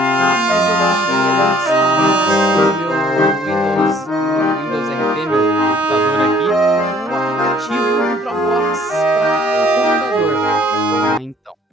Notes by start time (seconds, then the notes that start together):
Already playing: C3 F4 F5
0.19 F3 G#3 C4
0.48 F2 D#5
0.78 F3 G#3 C4 D5
1.08 C3 A#4
1.24 A#4
1.38 F3 G#3 C4 D5
1.66 C3 D#4 D#5
1.96 D#3 G3 C4 D5
2.25 G2 C5
2.55 D#3 G3 C4 A#4
2.85 C3 C5
3.15 D#3 G3 C4
3.46 G2 D4
3.75 D#3 G3 C4
4.05 D#3 F4
4.10 D#5
4.37 G3 A#3 D#4 D5
4.66 A#2 C5
4.97 G3 A#3 D#4 A#4
5.26 G#2 D#4
5.31 G#4
5.52 G#4
5.57 G#3 C4 D#4
5.62 G4
5.88 G#2 G#4
6.16 G#3 C4 D#4
6.46 F2 C4 D#5
6.76 G#3 C4 F4 D5
7.07 C3 D#4 C5
7.37 G#3 C4 F4 A#4
7.67 A#2 F4 G#4
7.98 A#3 D4 F4 G4
8.28 F2 F4 G#4
8.59 A#3 D4 F4
8.90 D#3 G4 D#5
9.22 A#3 D#4 G4
9.52 A#2
9.82 A#3 D#4 G4
10.12 G#2 G#4
10.33 A#4
10.42 C4 D#4 G#4
10.53 C5
10.71 G#2 G#4
10.92 A#4
11.02 C4 D#4 G#4
11.12 C5